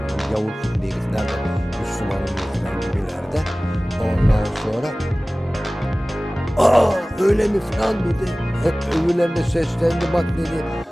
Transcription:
Already playing: C#2 C#3 G#3 A#3 C#4 F4 G#4, impact
0.09 closed hi-hat
0.20 clap
0.36 closed hi-hat
0.48 A#3 C#4 F4 G#4 G#5
0.63 A#1 G#5, closed hi-hat
0.75 D#4, kick
0.91 A#1, closed hi-hat
1.18 C#2 A#3 C#4 F4 G#4 F5, closed hi-hat
1.29 clap
1.45 F2, cross-stick
1.57 kick
1.73 A#1 G#5, closed hi-hat
2.00 A#3 C#4 F4 A#4
2.11 C#2 A#3 C#4 F4 G#4, kick, cross-stick
2.27 closed hi-hat
2.38 clap
2.54 A#1, closed hi-hat
2.66 A#1 A#3 C#4 F4 G#4
2.82 closed hi-hat
2.93 F1 D#3 G#3 C4 F4, kick
3.09 closed hi-hat
3.36 F2 C4 D#4 F4 G#4 C5, kick, cross-stick, closed hi-hat
3.47 clap
3.63 F2
3.75 kick
3.91 D#5, closed hi-hat
4.02 F2 D#5
4.18 C4 D#4 F4 A#4
4.29 G#1 C4 D#4 F4 G#4
4.45 closed hi-hat
4.57 clap
4.73 closed hi-hat
4.84 C4 D#4 F4 G#4 A#4
4.99 F1 A#4, closed hi-hat
5.11 G#4, kick
5.27 F1 G#4, closed hi-hat
5.54 G#1 C4 D#4 F4 G#4, closed hi-hat
5.66 clap
5.81 C2, cross-stick
5.93 kick
6.09 G#1 G#4, closed hi-hat
6.36 F1 C4 D#4 F4 A#4
6.47 kick, cross-stick, closed hi-hat
6.63 C4 D#4 F4 G#4, closed hi-hat
6.75 clap
6.90 C4 D#4 F4 G#4, closed hi-hat
7.02 G#4
7.18 closed hi-hat
7.29 A#1 C#3 A#3 F4, kick
7.45 closed hi-hat
7.72 A#1 A#3 C#4 F4 G#4 C#5, kick, cross-stick, closed hi-hat
7.84 clap
8.00 A#1
8.11 kick
8.27 D#5, closed hi-hat
8.38 A#1 D#5
8.54 A#3 C#4 F4 A#4
8.65 C#2 A#3 C#4 F4 G#4
8.81 closed hi-hat
8.93 clap
9.09 closed hi-hat
9.20 A#3 C#4 F4 G#4 G#5
9.36 A#1 G#5, closed hi-hat
9.47 kick
9.63 A#1, closed hi-hat
9.90 C#2 A#3 C#4 F4 G#4 F5, closed hi-hat
10.02 clap
10.18 F2, cross-stick
10.29 kick
10.45 A#1 G#5, closed hi-hat
10.72 A#3 C#4 F4 A#4

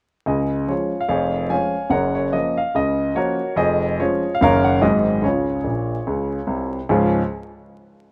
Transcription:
0.26 C#2 C#3 G#4 D#5
0.68 F3 G#3 C#4 F4 G#4 C#5
1.00 F5
1.08 F1 F2 G#4 C#5 F5
1.49 F3 G#3 C#4 C#5 F5 G#5
1.90 F#1 F#2 A#4 C#5 F#5
2.15 C#5
2.32 F3 A#3 C#4 D#5
2.58 F5
2.75 C#2 C#3 D#5
3.15 F3 A#3 C#4 F#4 A#4 C#5
3.56 F1 F2 G#4 D#5
3.99 F3 G#3 C#4 F4 G#4 C#5
4.35 F5
4.41 F#1 F#2 D#3 A#3 C#4 A#4 C#5 F5
4.64 F#5
4.81 G#1 G#2 F#3 G#3 C4 G#4 C5 D#5
5.22 C#2 C#3 F4 G#4 C#5
5.64 A#1 A#2
6.07 C#2 C#3
6.47 C2 C3
6.89 C#2 G#2 F3 G#3 C#4 F4

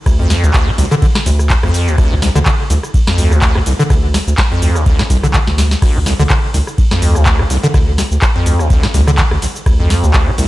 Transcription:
0.06 D2, kick, cross-stick, ride, shaker
0.19 F2
0.30 cross-stick, snare, open hi-hat, shaker
0.43 D2, shaker
0.54 D2, kick, cross-stick, clap, ride, shaker
0.67 D3
0.78 C2 D2, open hi-hat, shaker
0.91 D3, cross-stick, shaker
1.02 D3, kick, ride, shaker
1.15 cross-stick, snare
1.26 C2 D2, open hi-hat, shaker
1.39 cross-stick, shaker
1.50 kick, clap, ride, shaker
1.63 D2 F2, cross-stick
1.74 open hi-hat, shaker
1.87 D2, shaker
1.98 D2, kick, cross-stick, ride, shaker
2.11 D3
2.22 C2, cross-stick, snare, open hi-hat, shaker
2.35 D2 D3, shaker
2.46 D3, kick, cross-stick, clap, ride, shaker
2.70 C2 D2, open hi-hat, shaker
2.83 cross-stick, shaker
2.94 kick, ride, shaker
3.07 F2, cross-stick, snare
3.18 D2, open hi-hat, shaker
3.31 D2, cross-stick, shaker
3.42 D2, kick, clap, ride, shaker
3.55 D2 D3, cross-stick
3.66 C2, open hi-hat, shaker
3.79 D3, shaker
3.90 D2 D3, kick, cross-stick, ride, shaker
4.14 C2, cross-stick, snare, open hi-hat, shaker
4.27 D2, shaker
4.38 kick, cross-stick, snare, clap, ride, shaker
4.51 F2
4.62 D2, open hi-hat, shaker
4.75 D2, cross-stick, shaker
4.86 D2, kick, ride, shaker
4.99 D3, cross-stick, snare
5.10 C2, kick, open hi-hat, shaker
5.23 D3, cross-stick, shaker
5.34 D3, kick, clap, ride, shaker
5.47 D2, snare
5.58 C2, snare, open hi-hat, shaker
5.71 snare, shaker
5.82 D2, kick, cross-stick, crash, ride, shaker
5.95 D3
6.06 C2, cross-stick, snare, open hi-hat, shaker
6.19 D2 D3, shaker
6.30 D3, kick, cross-stick, clap, ride, shaker
6.54 C2 D2, open hi-hat, shaker
6.67 cross-stick, shaker
6.78 kick, ride, shaker
6.91 F2, cross-stick, snare
7.02 D2, open hi-hat, shaker
7.15 D2, cross-stick, shaker
7.26 D2, kick, clap, ride, shaker
7.39 D2 D3, cross-stick
7.50 C2, open hi-hat, shaker
7.63 D3, shaker
7.74 D2 D3, kick, cross-stick, ride, shaker
7.98 C2, cross-stick, snare, open hi-hat, shaker
8.11 D2, shaker
8.22 kick, cross-stick, clap, ride, shaker
8.35 F2
8.46 D2, open hi-hat, shaker
8.59 D2, cross-stick, shaker
8.70 D2, kick, ride, shaker
8.83 D3, cross-stick, snare
8.94 C2 D2, open hi-hat, shaker
9.07 D3, cross-stick, shaker
9.18 D3, kick, clap, ride, shaker
9.31 D2, cross-stick
9.42 C2, open hi-hat, shaker
9.56 shaker
9.66 D2, kick, cross-stick, ride, shaker
9.79 F2
9.90 cross-stick, snare, open hi-hat, shaker
10.03 D2, shaker
10.14 D2, kick, cross-stick, clap, ride, shaker
10.27 D3
10.38 C2 D2, open hi-hat, shaker

